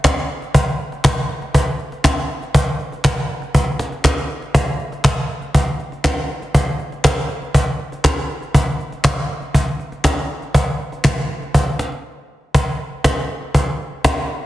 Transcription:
0.04 cajon bass, cajon slap, clap
0.17 cajon slap
0.30 cajon slap
0.42 cajon slap
0.55 cajon bass
0.67 cajon slap
0.79 cajon slap
0.92 cajon slap
1.04 cajon bass, cajon slap, clap
1.17 cajon slap
1.29 cajon slap
1.42 cajon slap
1.54 cajon bass
1.67 cajon slap
1.80 cajon slap
1.92 cajon slap
2.04 cajon bass, cajon slap, clap
2.17 cajon slap
2.30 cajon slap
2.42 cajon slap
2.55 cajon bass
2.67 cajon slap
2.79 cajon slap
2.92 cajon slap
3.04 cajon bass, cajon slap, clap
3.17 cajon slap
3.29 cajon slap
3.42 cajon slap
3.55 cajon bass
3.67 cajon slap
3.79 cajon slap
3.92 cajon slap
4.04 cajon bass, cajon slap, clap
4.17 cajon slap
4.30 cajon slap
4.42 cajon slap
4.55 cajon bass
4.67 cajon slap
4.79 cajon slap
4.92 cajon slap
5.04 cajon bass, cajon slap, clap
5.17 cajon slap
5.29 cajon slap
5.42 cajon slap
5.55 cajon bass
5.67 cajon slap
5.80 cajon slap
5.92 cajon slap
6.04 cajon bass, cajon slap, clap
6.17 cajon slap
6.30 cajon slap
6.42 cajon slap
6.55 cajon bass
6.67 cajon slap
6.79 cajon slap
6.92 cajon slap
7.04 cajon bass, cajon slap, clap
7.17 cajon slap
7.29 cajon slap
7.42 cajon slap
7.54 cajon bass
7.67 cajon slap
7.80 cajon slap
7.92 cajon slap
8.04 cajon bass, cajon slap, clap
8.17 cajon slap
8.30 cajon slap
8.42 cajon slap
8.55 cajon bass
8.67 cajon slap
8.80 cajon slap
8.92 cajon slap
9.04 cajon bass, cajon slap, clap
9.17 cajon slap
9.29 cajon slap
9.42 cajon slap
9.54 cajon bass
9.67 cajon slap
9.80 cajon slap
9.92 cajon slap
10.04 cajon bass, cajon slap, clap
10.17 cajon slap
10.30 cajon slap
10.42 cajon slap
10.55 cajon bass
10.67 cajon slap
10.80 cajon slap
10.92 cajon slap
11.04 cajon bass, cajon slap, clap
11.17 cajon slap
11.29 cajon slap
11.42 cajon slap
11.55 cajon bass
11.67 cajon slap
11.79 cajon slap
11.92 cajon slap
12.55 cajon bass
13.04 cajon bass, cajon slap
13.55 cajon bass
14.04 cajon bass, cajon slap

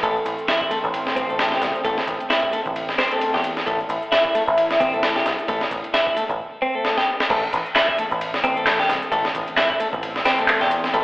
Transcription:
Already playing: E3 A3
0.03 A1 A3 C4, kick, ride, shaker
0.16 shaker
0.25 A1, ride, shaker
0.38 shaker
0.48 E4, snare, ride, shaker
0.61 E4, kick, shaker
0.71 A3, ride, shaker
0.84 A1, shaker
0.94 ride, shaker
1.07 snare, shaker
1.16 A1 C4, kick, ride, shaker
1.29 A3, shaker
1.39 snare, ride, shaker
1.52 G4, snare, shaker
1.62 C2, snare, ride, shaker
1.75 shaker
1.85 A1 A3, kick, ride, shaker
1.98 snare, shaker
2.07 A1, kick, ride, shaker
2.21 ride, shaker
2.30 E4, snare, ride, shaker
2.43 E4, kick, shaker
2.53 A3, ride, shaker
2.66 A1, kick, shaker
2.76 ride, shaker
2.88 snare, shaker
2.98 C4, snare, ride, shaker
3.11 A3, ride, shaker
3.21 ride, shaker
3.34 E2 G4, snare, shaker
3.44 ride, shaker
3.57 snare, shaker
3.66 A1 A3 E4, kick, ride, shaker
3.79 shaker
3.89 A1, ride, shaker
4.02 shaker
4.12 E4, snare, ride, shaker
4.25 E4, kick, shaker
4.35 A3, ride, shaker
4.48 A1, shaker
4.58 ride, shaker
4.70 snare, shaker
4.80 A1 C4, kick, ride, shaker
4.93 A3, shaker
5.03 snare, ride, shaker
5.16 G4, snare, shaker
5.26 C2, snare, ride, shaker
5.39 shaker
5.48 A1 A3, kick, ride, shaker
5.61 snare, shaker
5.71 A1, kick, ride, shaker
5.84 ride, shaker
5.94 E4, snare, ride, shaker
6.07 E4, kick, shaker
6.17 A3, ride, shaker
6.29 A1, kick, shaker
6.62 C4
6.75 A3
6.85 snare
6.98 G4, snare
7.20 snare
7.30 A1 E3 A3 C4, kick, crash, ride, shaker
7.43 shaker
7.53 A1, ride, shaker
7.66 shaker
7.76 E4, snare, clap, ride, shaker
7.89 E4, kick, shaker
7.98 A3, ride, shaker
8.11 A1, shaker
8.21 ride, shaker
8.34 snare, shaker
8.44 A1 C4, kick, ride, shaker
8.57 A3, shaker
8.67 snare, clap, ride, shaker
8.79 G4, snare, shaker
8.89 C2, snare, ride, shaker
9.02 shaker
9.12 A1 A3, kick, ride, shaker
9.25 snare, shaker
9.35 A1, kick, ride, shaker
9.48 ride, shaker
9.57 E4, snare, clap, ride, shaker
9.70 E4, kick, shaker
9.80 A3, ride, shaker
9.93 A1, kick, shaker
10.03 ride, shaker
10.16 snare, shaker
10.25 C4, snare, ride, shaker
10.38 A3, ride, shaker
10.48 clap, ride, shaker
10.61 E2 G4, snare, shaker
10.71 ride, shaker
10.84 snare, shaker
10.94 A1 A3, kick, ride, shaker

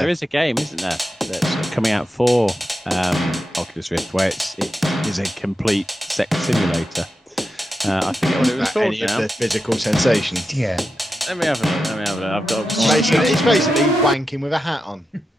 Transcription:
0.57 kick, closed hi-hat
0.78 closed hi-hat
0.91 closed hi-hat
1.00 closed hi-hat
1.21 kick, closed hi-hat
1.33 closed hi-hat
1.42 snare, closed hi-hat
1.63 closed hi-hat
1.85 closed hi-hat
2.27 closed hi-hat
2.48 closed hi-hat
2.61 closed hi-hat
2.70 closed hi-hat
2.91 kick, closed hi-hat
3.03 closed hi-hat
3.12 snare, closed hi-hat
3.34 closed hi-hat
3.55 closed hi-hat
3.97 kick, closed hi-hat
4.19 closed hi-hat
4.31 closed hi-hat
4.40 closed hi-hat
4.61 kick, closed hi-hat
4.74 closed hi-hat
4.83 snare, closed hi-hat
5.04 closed hi-hat
5.25 closed hi-hat
5.68 closed hi-hat
5.89 closed hi-hat
6.01 closed hi-hat
6.10 closed hi-hat
6.31 kick, snare, closed hi-hat
6.44 closed hi-hat
6.53 snare, closed hi-hat
6.74 closed hi-hat
6.95 closed hi-hat
7.38 kick, closed hi-hat
7.59 closed hi-hat
7.71 closed hi-hat
7.80 closed hi-hat
8.02 kick, closed hi-hat
8.14 closed hi-hat
8.23 snare, closed hi-hat
8.44 closed hi-hat
8.65 closed hi-hat
9.08 closed hi-hat
9.29 closed hi-hat
9.42 closed hi-hat
9.51 closed hi-hat
9.72 kick, closed hi-hat
9.84 closed hi-hat
9.93 snare, closed hi-hat
10.14 closed hi-hat
10.36 closed hi-hat
10.78 kick, closed hi-hat, riser
11.00 closed hi-hat
11.12 closed hi-hat
11.21 closed hi-hat
11.42 kick, closed hi-hat
11.55 closed hi-hat
11.63 snare, closed hi-hat
11.85 closed hi-hat
12.06 closed hi-hat
12.49 closed hi-hat
12.70 closed hi-hat
12.82 closed hi-hat
12.91 closed hi-hat
13.12 kick, snare, closed hi-hat
13.25 closed hi-hat
13.34 snare, closed hi-hat
13.55 closed hi-hat
13.76 closed hi-hat

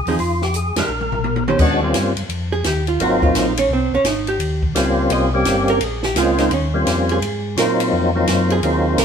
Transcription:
Already playing: G#4
0.06 E2 F3 C4 D#4 G#4, open hi-hat
0.19 F2 F4, open hi-hat
0.42 G4, snare
0.54 G#4, closed hi-hat
0.76 F2 G#3 D4 G4 A#4, snare, ride
0.88 A#1
1.01 mid tom
1.12 floor tom
1.24 high tom
1.36 high tom
1.48 D#3 C#4 G4 C5, high tom
1.59 D#2 G#3 B3 C#4 D4 F#4, kick, crash
1.82 G3 A#3 C4 C#4 F4
1.93 G2, snare, hi-hat pedal, ride
2.16 G2, ride
2.29 F2, ride
2.52 G#4
2.64 D#2 G4, snare, hi-hat pedal, ride
2.87 F4, ride
2.99 G#1 F#3 A#3 C4 D#4 F4 F#4, ride
3.22 F4, kick
3.34 A#1 D#4, snare, hi-hat pedal, ride
3.57 C#4, ride
3.69 C2
3.73 C4
3.92 C2 C#4
4.04 G#1 D#4, snare, hi-hat pedal, ride
4.27 G4, ride
4.39 D#2, ride
4.63 kick
4.74 C#2 G3 A#3 C4 C#4 F4, snare, hi-hat pedal, ride
5.10 C2 D#5, ride
5.34 G3 A#3 C4 C#4 G4
5.45 G1, snare, hi-hat pedal, ride
5.68 A#4, ride
5.80 A#1 G#4, ride
6.03 G4, snare
6.15 C#2 G#3 A#3 C4 C#4 F4, snare, hi-hat pedal, ride
6.38 D#4, snare, ride
6.50 D#2 C#4, ride
6.74 G3 A#3 C4 C#4 F4
6.86 F2, snare, hi-hat pedal, ride
7.09 G#4, ride
7.21 G#2, ride
7.57 A#2 F#3 A#3 C4 D#4 F4 A#4, snare, hi-hat pedal, ride
7.80 ride
7.92 F2
8.15 F#3 A#3 C4 D#4 F4
8.27 F#2, snare, hi-hat pedal, ride
8.50 G#4, ride
8.63 D#2 F#3 A#3 C4 D#4 F4, ride
8.97 C#2 A#4, snare, hi-hat pedal, ride

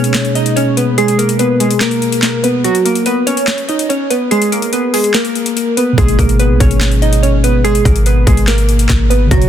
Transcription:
Already playing: B2 G#3 A#3 C#4 D#4 G#4 C#5
0.04 closed hi-hat
0.14 snare, clap, closed hi-hat
0.25 closed hi-hat
0.35 D#4 D#5, closed hi-hat
0.46 closed hi-hat
0.56 C#4 C#5, closed hi-hat
0.77 B3 B4, closed hi-hat
0.98 G#3 G#4, closed hi-hat
1.08 closed hi-hat
1.18 A#3 A#4, closed hi-hat
1.29 closed hi-hat
1.39 B3 B4, closed hi-hat
1.60 G#3 G#4, closed hi-hat
1.71 closed hi-hat
1.81 A#3 A#4, snare, clap, closed hi-hat
1.91 closed hi-hat
2.02 closed hi-hat
2.12 closed hi-hat
2.23 snare, clap, closed hi-hat
2.44 B3 B4, closed hi-hat
2.64 F#3 F#4, closed hi-hat
2.75 closed hi-hat
2.85 A#3 A#4, closed hi-hat
2.95 closed hi-hat
3.06 B3 B4, closed hi-hat
3.27 C#4 C#5, closed hi-hat
3.37 closed hi-hat
3.48 snare, clap, closed hi-hat
3.58 closed hi-hat
3.69 D#4 D#5, closed hi-hat
3.79 closed hi-hat
3.89 C#4 C#5, closed hi-hat
4.10 B3 B4, closed hi-hat
4.31 G#3 G#4, closed hi-hat
4.42 closed hi-hat
4.52 A#3 A#4, closed hi-hat
4.62 closed hi-hat
4.73 B3 B4, closed hi-hat
4.94 G#3 G#4, open hi-hat
5.04 closed hi-hat
5.14 A#3 A#4, snare, clap, closed hi-hat
5.25 closed hi-hat
5.35 closed hi-hat
5.46 closed hi-hat
5.57 closed hi-hat
5.77 B3 B4, closed hi-hat
5.93 B2 G#3
5.98 G#1 G#3 A#3 D#4 G#4, kick, closed hi-hat
6.04 G#4
6.08 closed hi-hat
6.19 G#1 A#3 A#4, kick, closed hi-hat
6.29 closed hi-hat
6.40 B3 B4, closed hi-hat
6.50 A#1
6.60 G#1 C#4 C#5, kick, closed hi-hat
6.71 closed hi-hat
6.81 snare, clap, closed hi-hat
6.92 closed hi-hat
7.02 D#4 D#5, closed hi-hat
7.13 closed hi-hat
7.23 C#4 C#5, closed hi-hat
7.44 B3 B4, closed hi-hat
7.64 G#3 G#4, closed hi-hat
7.75 closed hi-hat
7.85 G#1 A#3 A#4, kick, closed hi-hat
7.96 closed hi-hat
8.06 B3 B4, closed hi-hat
8.27 G#1 G#3 G#4, kick, closed hi-hat
8.37 closed hi-hat
8.48 A#3 A#4, snare, clap, closed hi-hat
8.58 closed hi-hat
8.69 closed hi-hat
8.79 closed hi-hat
8.89 G#1, kick, snare, clap, closed hi-hat
9.10 B3 B4, closed hi-hat
9.26 C#3 F#3
9.31 F#1 B2 F#3 F#4, kick, closed hi-hat
9.37 C#5
9.42 closed hi-hat

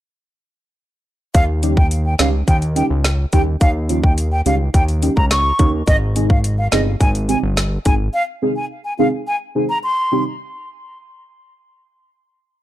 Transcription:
1.34 D#2 F5, kick, closed hi-hat
1.63 C#4 D#4 G4, closed hi-hat
1.77 G5, kick
1.91 closed hi-hat
2.06 G5
2.19 C#2 C#4 D#4 G4 F5, snare, closed hi-hat
2.48 D#2 G5, kick, closed hi-hat
2.62 closed hi-hat
2.76 C#4 D#4 G4 G5, closed hi-hat
2.90 C#2
3.04 snare, closed hi-hat
3.33 D#2 C#4 D#4 G4 G5, kick, closed hi-hat
3.61 D#2 F5, kick, closed hi-hat
3.89 C#4 D#4 F4, closed hi-hat
4.04 G5, kick
4.18 closed hi-hat
4.32 G5
4.46 C#2 C#4 D#4 G4 F5, closed hi-hat
4.74 D#2 G5, kick, closed hi-hat
4.88 closed hi-hat
5.02 C#4 D#4 G4, closed hi-hat
5.17 C#2 A#5, kick
5.31 C#6, snare, closed hi-hat
5.59 D#2 C#4 D#4 A#4, kick, closed hi-hat
5.87 G#1 D#5, kick, closed hi-hat
6.16 C4 D#4 G#4, closed hi-hat
6.30 F5, kick
6.44 closed hi-hat
6.58 F5
6.72 G1 C4 D#4 G#4 D#5, snare, closed hi-hat
7.01 G#1 G#5, kick, closed hi-hat
7.15 closed hi-hat
7.29 C4 D#4 G4 G#5, closed hi-hat
7.43 G1
7.57 snare, closed hi-hat
7.85 G#1 C4 D#4 G#4 G#5, kick, closed hi-hat
8.14 F5
8.42 C4 D#4 G#4
8.56 G#5
8.85 G#5
8.99 C4 D#4 G#4 F5
9.27 G#5
9.55 C4 D#4 G#4
9.69 A#5
9.84 C6
10.12 C4 D#4 G4

